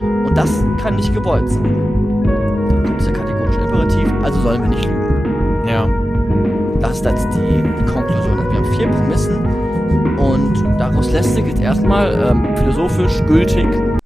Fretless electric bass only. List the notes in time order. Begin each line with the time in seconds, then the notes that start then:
0.31 D#2
0.61 G#1
1.05 G#1
1.50 G#1
1.95 G#1
2.25 F#1
2.70 C#2
3.00 F#1
3.45 F#1
3.90 F#1
4.35 F#1
4.65 F#1
5.10 C#2
5.40 F#1
5.85 F#1
6.30 F#2
6.75 F#1
7.05 G#1
7.50 D#2
7.80 G#1
8.25 G#1
8.70 G#1
9.15 G#1
9.44 G#1
9.91 D#2
10.21 G#1
10.65 G#1
11.11 G#1
11.55 G#1
11.85 F#1
12.30 C#2
12.60 F#1
13.05 F#1
13.50 F#1
13.95 F#1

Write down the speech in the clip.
Und das kann nicht gewollt sein. Dann kommt dieser kategorische Imperativ, also sollen wir nicht lügen. Ja. Das ist jetzt die, die Konklusion. Also wir haben vier Prämissen und daraus lässt sich jetzt erstmal ähm, philosophisch gültig,